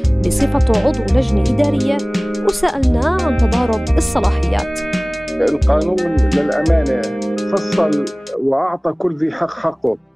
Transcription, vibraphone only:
X:1
M:4/4
L:1/16
Q:"Swing 16ths" 1/4=86
K:Ab
V:1 name="Vibraphone"
[A,EGc]6 z [A,EGc] [A,EGc]6 z2 | [B,EGe]12- [B,EGe] z [B,EGd]2 | [A,EGc]6 z [A,EGc] [A,EGc]6 z2 |]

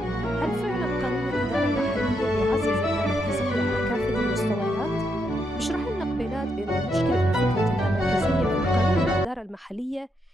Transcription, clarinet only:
X:1
M:6/8
L:1/16
Q:3/8=91
K:Bdor
V:1 name="Clarinet"
F2 ^A2 G2 F6 | [K:D] B2 d2 c2 B2 A4 | d2 e2 d2 c2 B4 | A2 B2 A2 G2 E4 |
D8- D2 z2 | F2 E2 F2 B2 A2 G2 | F2 E2 D2 F3 E F2 |]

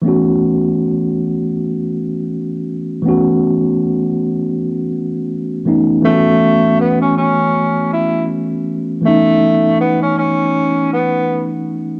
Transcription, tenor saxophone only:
X:1
M:4/4
L:1/16
Q:"Swing 16ths" 1/4=80
K:Bmix
V:1 name="Tenor saxophone"
z16 | z16 | A,4 B, C C4 E2 z4 | A,4 B, C C4 B,3 z3 |]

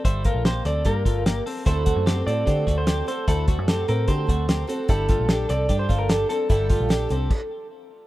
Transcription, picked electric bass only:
X:1
M:4/4
L:1/16
Q:1/4=149
K:Gdor
V:1 name="Picked electric bass" clef=bass
G,,,3 B,,,3 D,,2 G,,2 G,,,4 z2 | D,,3 ^F,,3 A,,2 D,2 D,,4 z2 | D,,3 ^F,,3 A,,2 D,2 D,,4 z2 | G,,,3 B,,,3 C,,2 G,,2 G,,,4 z2 |
G,,,3 B,,,3 C,,2 z8 |]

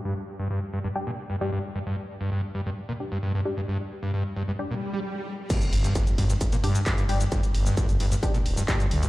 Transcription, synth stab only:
X:1
M:4/4
L:1/8
Q:1/4=132
K:Gm
V:1 name="Synth stab"
z4 [G,DG] z [G,DG] z | z4 z [G,DG] z [G,DG] | z4 [G,DG] z3 | z4 z [G,DG] z [G,DG] |
z4 [G,DG] z [G,DG] z |]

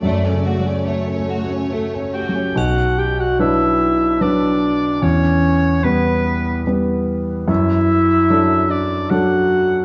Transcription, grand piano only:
X:1
M:3/4
L:1/8
Q:1/4=73
K:Bm
V:1 name="Grand piano"
(3F,, C, F, (3C A F (3A C F, | B,,,2 [F,DB]2 [F,DB]2 | E,,2 [G,B,B]2 [G,B,B]2 | F,,2 [F,DA]2 [F,DA]2 |]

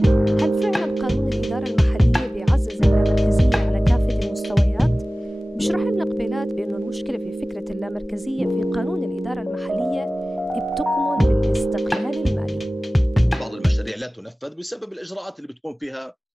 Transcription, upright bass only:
X:1
M:4/4
L:1/16
Q:"Swing 16ths" 1/4=86
K:Ab
V:1 name="Upright bass" clef=bass
A,,,2 z4 G,,,2 z3 B,,, z4 | A,,,8 z3 B,,, z4 | z16 | z16 |
A,,,2 z4 G,,,2 z3 B,,, z4 |]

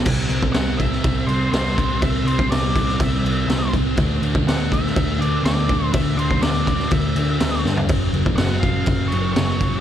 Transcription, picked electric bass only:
X:1
M:4/4
L:1/8
Q:1/4=122
K:Clyd
V:1 name="Picked electric bass" clef=bass
C,, C,, C,,2 C,, C,, C,, C,, | C,, C,, C,,2 C,, C,, C,, C,, | D,, D,, D,,2 D,, D,, D,, D,, | D,, D,, D,,2 D,, D,, D,, G,, |
F,,, F,,, F,,,2 F,,, F,,, F,,, F,,, |]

